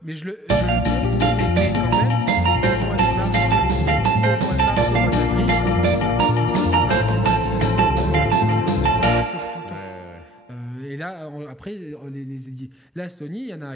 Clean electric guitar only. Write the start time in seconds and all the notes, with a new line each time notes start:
0.50 D5
0.69 F5
1.22 F5
1.57 D5
1.93 A#5
2.28 F5
2.46 A#5
2.63 C5
2.99 A5
3.35 F5
3.52 A5
3.88 F5
4.06 A5
4.24 C5
4.60 A5
4.77 D5
4.95 F5
5.49 F5
5.84 D5
6.20 A#5
6.55 muted clean electric guitar stroke
6.74 A#5
6.90 C5
7.26 A5
7.61 muted clean electric guitar stroke
7.79 A5
8.14 F5
8.32 A5
8.85 A5
9.03 A#4 D5 F5